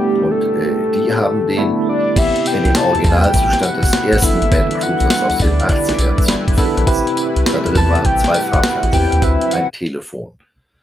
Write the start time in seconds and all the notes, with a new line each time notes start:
Already playing: D3 G3 A3 B3 D4 E4 G4
0.31 A4
1.57 A3 B3 D4 E4
1.89 D5
2.16 A1 C3 G3 A3 B3 C4 E4 G4 B4 E5, kick, closed hi-hat, crash, tambourine
2.36 closed hi-hat
2.46 G5, closed hi-hat, tambourine
2.65 C2, closed hi-hat
2.75 A5, snare, closed hi-hat, tambourine
2.95 E2, closed hi-hat
3.04 E2 G5, kick, open hi-hat, tambourine
3.24 closed hi-hat
3.34 A1, kick, closed hi-hat
3.53 snare, closed hi-hat
3.63 F#5, closed hi-hat, tambourine
3.83 G1, kick, closed hi-hat
3.93 snare, closed hi-hat, tambourine
4.12 A1, closed hi-hat
4.22 G1 D3 E3 B3 D4 E4 A4 E5, kick, open hi-hat, tambourine
4.42 G#1, closed hi-hat
4.52 G1, kick, closed hi-hat, tambourine
4.71 closed hi-hat
4.81 F#5, closed hi-hat, tambourine
5.00 B1, closed hi-hat
5.10 snare, closed hi-hat, tambourine
5.30 D2, closed hi-hat
5.39 D2 D5, kick, open hi-hat, tambourine
5.60 closed hi-hat
5.69 D5, kick, closed hi-hat
5.89 B1, snare, closed hi-hat
5.99 B1, closed hi-hat, tambourine
6.18 kick, closed hi-hat
6.28 G1, snare, closed hi-hat, tambourine
6.48 G1, kick, closed hi-hat
6.57 B3 D4 E4 A4, kick, open hi-hat, tambourine
6.77 A#1, closed hi-hat
6.87 A1 C3 A3 C4 E4 G4 B4, kick, closed hi-hat, tambourine
7.07 closed hi-hat
7.17 closed hi-hat, tambourine
7.36 C2, closed hi-hat
7.46 snare, closed hi-hat, tambourine
7.66 E2, closed hi-hat
7.75 E2 A5, kick, open hi-hat, tambourine
7.95 closed hi-hat
8.05 A1 G5, kick, closed hi-hat
8.24 snare, closed hi-hat
8.34 F#5, closed hi-hat, tambourine
8.53 G1, kick, closed hi-hat
8.63 snare, closed hi-hat, tambourine
8.83 A1, closed hi-hat
8.92 E2 C4 E4 G4 B4 G5, kick, open hi-hat, tambourine
9.12 D#2, closed hi-hat
9.22 D2 D3 F#3 C4 E4 F#4 B4 E5, kick, closed hi-hat, tambourine
9.41 closed hi-hat
9.51 F#5, closed hi-hat, tambourine